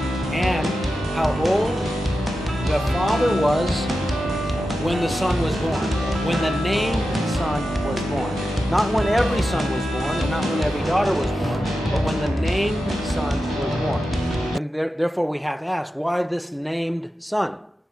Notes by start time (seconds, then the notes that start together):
Already playing: C3 G3 C4 E4
0.01 C2, open hi-hat
0.14 snare
0.21 G1 C4, open hi-hat
0.42 C2 C3 G3 B3 C4, kick, open hi-hat
0.61 G2 C3 G3 C4, snare, open hi-hat
0.82 G1 G2 D3 G3 D4, kick, open hi-hat
1.04 G1, open hi-hat
1.25 kick, open hi-hat
1.44 G1, snare, open hi-hat
1.65 G1 B3, open hi-hat
1.76 snare
1.84 G1 G2 D3 G3, open hi-hat
2.04 B1 G2 D3 G3, kick, open hi-hat
2.25 G1, snare, open hi-hat
2.46 B1 E4, kick, open hi-hat
2.64 C2 C3 G3 C4, kick, open hi-hat
2.70 G4
2.87 C2 E4, kick, open hi-hat
3.07 C2 E4, snare, open hi-hat
3.27 C2, open hi-hat
3.48 G1, open hi-hat
3.52 C4
3.66 C2 C3 G3 C4, kick, open hi-hat
3.70 B3
3.87 F#1 C3 G3 C4, snare, open hi-hat
4.08 G1 G2 D3 G3 D4, kick, open hi-hat
4.30 G1, open hi-hat
4.49 kick, open hi-hat
4.70 G1, snare, open hi-hat
4.90 G1 B3, open hi-hat
5.09 G1 G2 D3 G3, open hi-hat
5.28 B1 G2 D3 G3, kick, open hi-hat
5.51 G1, snare
5.71 D2 E4, snare
5.83 snare
5.91 C2 C3 G3 C4 G4, kick, crash
6.12 C2 E4, kick, open hi-hat
6.32 C2 E4, snare, open hi-hat
6.52 C2, open hi-hat
6.73 G1 C4, open hi-hat
6.93 C2 C3 G3 C4, kick, open hi-hat
6.98 B3
7.13 A1 C3 G3 C4, snare, open hi-hat
7.19 C4
7.33 G1 G2 D3 G3 D4, kick, open hi-hat
7.55 G1, open hi-hat
7.76 kick, open hi-hat
7.95 G1, snare, open hi-hat
8.15 G1 B3, open hi-hat
8.36 G1 G2 D3 G3, open hi-hat
8.48 snare
8.56 B1 G2 D3 G3, kick, open hi-hat
8.77 G1, snare, open hi-hat
8.98 D2 E4, kick, open hi-hat
9.17 C2 C3 G3 C4 G4, kick, open hi-hat
9.31 C4
9.39 C2 E4, kick, open hi-hat
9.58 C2, snare, open hi-hat
9.79 C2, open hi-hat
9.99 G1, open hi-hat
10.04 E4
10.12 snare
10.19 C2 C3 G3 C4, kick, open hi-hat
10.40 G2 C3 G3 C4, snare, open hi-hat
10.61 G1 G2 D3 G3 B3, kick, open hi-hat
10.82 G1, snare
11.04 snare
11.14 snare
11.24 G1, kick
11.43 G1, mid tom
11.55 mid tom
11.63 G1 G2 D3 G3, snare
11.85 B1 G2 D3 G3, mid tom
11.96 kick
12.07 G1, snare
12.27 D2, floor tom
12.37 floor tom
12.45 G1 G2 D3 G3 B3 D4, kick, open hi-hat
12.66 G1 G3 B3 D4, open hi-hat
12.88 G1 G2 D3 G3 B3 D4, snare, open hi-hat
13.09 D2 G3 B3 D4, kick, open hi-hat
13.31 G1, kick, snare
13.42 snare
13.49 G1 G3 B3 D4
13.62 high tom
13.69 G1 D3 G3 B3 D4, mid tom
13.91 D#2, floor tom
14.04 floor tom
14.11 E1 E2 B2 E3 B3, kick, crash
14.32 G#1 E2 B2 E3, kick
14.52 E2 B2 E3, open hi-hat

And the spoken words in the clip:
and how old the father was when the son was, when the son was born. Right. When the named son was born. Not when every son was born and not when every daughter was born, but when the named son was born. And there, therefore, we have to ask why this named son?